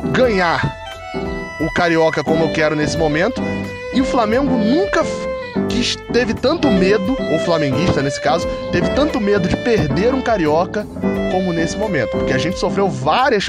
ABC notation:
X:1
M:4/4
L:1/16
Q:1/4=109
K:Em
V:1 name="Bandoneon"
e12 z4 | [K:G] z16 | z16 | z16 |
z16 | z16 |]
V:2 name="Violin"
z2 b2 a2 g f2 b6- b | [K:G] e d B2 d2 c2 B2 B2 c3 z | d4 c3 B A6 z2 | e d c2 e2 d2 c2 d2 c3 z |
e d B c d4 A6 z2 | B e d4 c8 z2 |]
V:3 name="Grand piano" clef=bass
[E,,E,G,B,G]2 z6 [B,,,B,,E,G,B,G]2 z6 | [K:G] [G,,,G,,D,G,B,G]2 z2 [D,,D,G,B,G]2 z2 [G,,,G,,_E,G,CG]2 z2 [G,,,G,,E,G,CG]2 z/2 D,,/2 _E,,/2 =E,,/2 | [=F,,=F,A,CA]2 z2 [C,,C,F,A,CA]2 z2 [G,,,G,,D,G,B,G]2 z2 [D,,D,G,B,G]2 z/2 A,,,/2 _B,,,/2 =B,,,/2 | [C,,C,E,G,CG]2 z2 [G,,,G,,E,G,CG]2 z2 [A,,,A,,E,A,CA]2 z2 [E,,,E,,E,A,CA]2 z/2 B,,,/2 C,,/2 ^C,,/2 |
[D,,D,F,A,DA]2 z2 [A,,,A,,F,A,DA]2 z2 [D,,D,F,A,DA]2 z2 [A,,,A,,F,A,DA]2 z/2 E,,/2 =F,,/2 ^F,,/2 | [G,,,G,,D,G,B,G]2 z2 [D,,D,G,B,G]2 z2 [G,,,G,,E,G,CG]2 z2 [G,,,G,,E,G,CG]2 z/2 D,,/2 _E,,/2 z/2 |]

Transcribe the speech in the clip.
ganhar o Carioca como eu quero nesse momento. E o Flamengo nunca quis, teve tanto medo, ou flamenguista nesse caso, teve tanto medo de perder um Carioca como nesse momento. Porque a gente sofreu várias